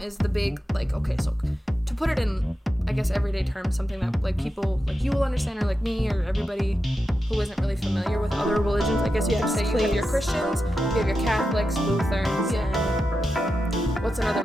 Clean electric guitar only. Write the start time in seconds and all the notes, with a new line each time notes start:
8.06 E4 G4 A4
8.31 E4 G4 A4
8.80 E4 F4 B4
9.29 muted clean electric guitar stroke
9.42 E4 F4 A4
10.03 F4 G4 B4
10.27 F4 G4 B4
10.77 E4 A#4 C5 A#5
10.86 A5
11.02 G5
11.26 C5, muted clean electric guitar stroke
11.39 E4 A#4 C5
11.51 D5
11.76 D5
11.99 E4 G4 A4
12.24 E4 G4 C5
12.73 E4 F4 B4
13.23 muted clean electric guitar stroke
13.36 E4 F4 B4
13.96 F4 G4 B4
14.21 F4 G4 B4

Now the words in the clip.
is the big like okay, so to put it in I guess everyday terms, something that like people like you will understand or like me or everybody who isn't really familiar with other religions, I guess you could Yes, say you have your. Christians, you have your Catholics, Lutherans, Yeah. and what's another